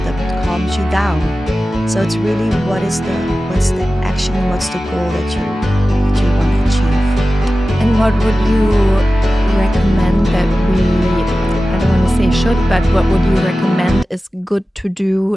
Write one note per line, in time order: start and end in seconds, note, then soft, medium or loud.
0.00 0.40 F#1 medium
0.00 0.44 F#2 medium
0.00 0.17 F#3 medium
0.00 0.17 A3 medium
0.00 0.44 A3 soft
0.00 0.16 C#4 medium
0.00 0.16 F#4 medium
0.17 0.42 F#3 soft
0.17 0.42 A3 soft
0.17 0.43 C#4 soft
0.17 0.43 F#4 soft
0.43 1.17 D2 medium
0.43 0.69 D3 medium
0.43 0.69 A3 medium
0.43 0.68 D4 medium
0.43 0.67 F#4 medium
0.68 0.94 A3 soft
0.68 0.95 D4 soft
0.68 0.95 F#4 soft
0.94 1.21 D3 soft
0.94 1.21 A3 medium
0.94 1.21 D4 medium
0.94 1.19 F#4 medium
1.20 1.45 B1 medium
1.20 1.46 A3 soft
1.20 1.47 D4 soft
1.20 1.47 F#4 soft
1.46 1.59 A1 medium
1.46 1.73 A2 medium
1.46 1.73 E3 medium
1.46 1.73 A3 medium
1.46 1.73 C#4 medium
1.46 1.71 E4 medium
1.72 2.47 A1 medium
1.72 1.99 A3 soft
1.72 1.99 C#4 soft
1.72 1.99 E4 soft
1.99 2.25 E3 soft
1.99 2.25 A3 soft
1.99 2.26 C#4 medium
1.99 2.23 E4 medium
2.24 2.52 A3 soft
2.24 2.52 C#4 soft
2.24 2.51 E4 soft
2.51 3.25 E1 medium
2.51 2.77 E2 medium
2.51 2.77 B2 medium
2.51 2.77 E3 medium
2.51 2.77 G#3 medium
2.51 2.76 B3 medium
2.51 2.75 E4 medium
2.76 3.01 E3 soft
2.76 3.02 G#3 soft
2.76 3.03 B3 soft
2.76 3.02 E4 soft
3.02 3.28 E3 medium
3.02 3.29 G#3 medium
3.02 3.28 B3 medium
3.02 3.26 E4 medium
3.28 3.53 E1 medium
3.28 3.55 E3 soft
3.28 3.55 G#3 soft
3.28 3.55 B3 soft
3.28 3.54 E4 medium
3.55 3.67 F#1 medium
3.55 3.80 F#2 medium
3.55 3.81 C#3 medium
3.55 3.81 F#3 medium
3.55 3.80 A3 medium
3.55 3.79 C#4 medium
3.55 3.78 F#4 medium
3.79 4.55 F#1 medium
3.79 4.05 F#3 soft
3.79 4.06 A3 soft
3.79 4.06 C#4 soft
3.79 4.06 F#4 soft
4.06 4.32 F#3 soft
4.06 4.33 A3 medium
4.06 4.33 C#4 medium
4.06 4.31 F#4 medium
4.32 4.59 F#3 soft
4.32 4.59 A3 soft
4.32 4.59 C#4 soft
4.32 4.58 F#4 soft
4.58 5.32 D2 medium
4.58 4.85 D3 medium
4.58 4.85 A3 medium
4.58 4.85 D4 medium
4.58 4.83 F#4 medium
4.84 5.09 A3 soft
4.84 5.10 D4 soft
4.84 5.10 F#4 soft
5.09 5.36 D3 medium
5.09 5.36 A3 soft
5.09 5.36 D4 medium
5.09 5.34 F#4 medium
5.35 5.60 G#1 medium
5.35 5.63 A3 soft
5.35 5.62 D4 soft
5.35 5.62 F#4 soft
5.62 6.62 G1 medium
5.62 5.88 G2 medium
5.62 5.88 D3 medium
5.62 5.88 G3 medium
5.62 5.88 B3 medium
5.62 7.68 B3 medium
5.62 5.89 D4 medium
5.62 7.67 D4 medium
5.62 7.68 G4 medium
5.62 5.87 G4 medium
5.89 7.18 D3 medium
5.89 6.14 G3 soft
5.89 6.15 B3 soft
5.89 6.15 D4 soft
5.89 6.14 G4 soft
6.15 6.40 G2 medium
6.15 6.40 D3 medium
6.15 6.40 G3 medium
6.15 6.41 B3 medium
6.15 6.41 D4 medium
6.15 6.40 G4 medium
6.41 6.65 G3 soft
6.41 6.66 B3 soft
6.41 6.66 D4 soft
6.41 6.66 G4 medium
6.66 7.65 G1 medium
6.66 6.92 G3 medium
6.66 6.92 B3 medium
6.66 6.92 D4 medium
6.66 6.90 G4 medium
6.92 7.16 G3 soft
6.92 7.17 B3 soft
6.92 7.17 D4 medium
6.92 7.17 G4 soft
7.16 7.43 G2 medium
7.16 7.43 D3 medium
7.16 7.43 G3 medium
7.16 7.42 B3 medium
7.16 7.42 D4 medium
7.16 7.40 G4 medium
7.42 7.68 G3 soft
7.42 7.68 B3 soft
7.42 7.68 D4 medium
7.42 7.68 G4 medium
7.68 8.68 F#1 medium
7.68 7.94 F#3 medium
7.68 7.95 A3 medium
7.68 9.73 D4 medium
7.68 7.93 D4 medium
7.68 9.73 E4 medium
7.68 7.92 E4 medium
7.68 9.73 F#4 medium
7.93 8.19 A3 soft
7.93 8.20 D4 medium
7.93 8.20 E4 medium
8.20 8.46 F#3 medium
8.20 8.46 A3 medium
8.20 8.46 D4 medium
8.20 8.44 E4 medium
8.45 8.71 A3 soft
8.45 8.72 D4 soft
8.45 8.72 E4 medium
8.71 9.71 F#1 medium
8.71 8.97 F#3 medium
8.71 8.98 A3 medium
8.71 8.97 D4 medium
8.71 8.96 E4 medium
8.97 9.22 A3 soft
8.97 9.23 D4 soft
8.97 9.23 E4 soft
9.22 9.49 F#3 medium
9.22 9.49 A3 medium
9.22 9.47 D4 medium
9.22 9.46 E4 medium
9.48 9.73 A3 soft
9.48 9.74 D4 soft
9.48 9.73 E4 soft
9.73 10.75 E1 medium
9.73 10.00 E2 medium
9.73 10.00 B2 medium
9.73 10.00 E3 medium
9.73 10.00 A3 medium
9.73 11.79 B3 medium
9.73 11.79 C#4 medium
9.73 9.99 C#4 medium
9.73 9.98 E4 medium
9.73 11.79 A4 medium
9.99 11.30 B2 medium
9.99 10.24 E3 soft
9.99 10.25 A3 soft
9.99 10.25 C#4 medium
9.99 10.25 E4 medium
10.25 10.52 E2 medium
10.25 10.52 B2 medium
10.25 10.52 E3 medium
10.25 10.51 A3 medium
10.25 10.50 C#4 medium
10.25 10.49 E4 medium
10.50 10.74 E3 soft
10.50 10.75 A3 soft
10.50 10.76 C#4 soft
10.50 10.76 E4 medium
10.75 11.78 E1 medium
10.75 11.03 E3 medium
10.75 11.03 A3 medium
10.75 11.02 C#4 medium
10.75 11.01 E4 medium
11.02 11.27 E3 soft
11.02 11.27 A3 soft
11.02 11.28 C#4 medium
11.02 11.28 E4 medium
11.27 11.55 E2 medium
11.27 11.55 B2 medium
11.27 11.55 E3 medium
11.27 11.54 A3 medium
11.27 11.53 C#4 medium
11.27 11.53 E4 medium
11.54 11.79 E3 soft
11.54 11.80 A3 soft
11.54 11.81 C#4 medium
11.54 11.80 E4 soft
11.79 12.81 E1 loud
11.79 12.07 E2 medium
11.79 12.07 B2 medium
11.79 12.07 E3 medium
11.79 12.06 A3 medium
11.79 12.05 B3 medium
11.79 13.60 B3 medium
11.79 13.68 E4 medium
11.79 12.04 E4 medium
11.79 13.76 A4 medium
12.05 12.31 E3 soft
12.05 12.31 A3 soft
12.05 12.32 B3 medium
12.05 12.32 E4 soft
12.09 13.38 B2 medium
12.31 12.58 E2 medium
12.31 12.59 B2 medium
12.31 12.59 E3 medium
12.31 12.58 A3 medium
12.31 12.58 B3 medium
12.31 12.56 E4 medium
12.57 12.82 E3 soft
12.57 12.83 A3 soft
12.57 12.83 B3 soft
12.57 12.84 E4 medium
12.83 13.33 E1 loud
12.83 13.10 E3 medium
12.83 13.10 A3 medium
12.83 13.09 B3 medium
12.83 13.09 E4 medium
13.10 13.35 E3 soft
13.10 13.36 A3 soft
13.10 13.36 B3 soft
13.10 13.36 E4 soft
13.35 13.62 E2 medium
13.35 13.62 B2 medium
13.35 13.63 E3 medium
13.35 13.62 A3 medium
13.35 13.62 B3 medium
13.35 13.60 E4 medium
13.58 13.80 A3 medium
13.58 13.81 B3 medium
13.58 13.88 E4 soft
13.63 13.87 E3 soft
13.63 13.88 A3 soft
13.63 13.88 B3 soft
13.63 13.82 C4 medium
13.67 13.84 D4 medium
13.67 13.85 E4 medium
13.73 13.87 F4 medium
13.73 13.88 G4 medium
13.77 13.89 A4 medium
13.77 13.91 B4 medium
13.83 13.92 C5 medium
13.83 13.94 D5 medium
13.87 14.03 E1 medium
13.87 14.03 E2 medium
13.87 14.03 B2 medium
13.87 14.03 E3 medium
13.87 14.03 G#3 medium
13.87 14.03 B3 medium
13.87 14.03 E4 medium
13.87 14.03 G#4 medium